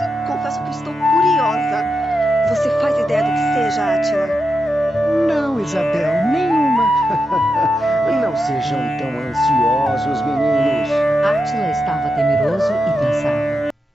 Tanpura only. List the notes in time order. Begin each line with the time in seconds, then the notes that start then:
Already playing: D2 D3
0.00 A2
0.60 D3
1.22 D3
1.84 D2
2.46 A2
3.08 D3
3.70 D3
4.32 D2
4.93 A2
5.55 D3
6.18 D3
6.79 D2
7.40 A2
8.02 D3
8.64 D3
9.26 D2
9.86 A2
10.49 D3
11.09 D3
11.71 D2
12.34 A2
12.94 D3
13.56 D3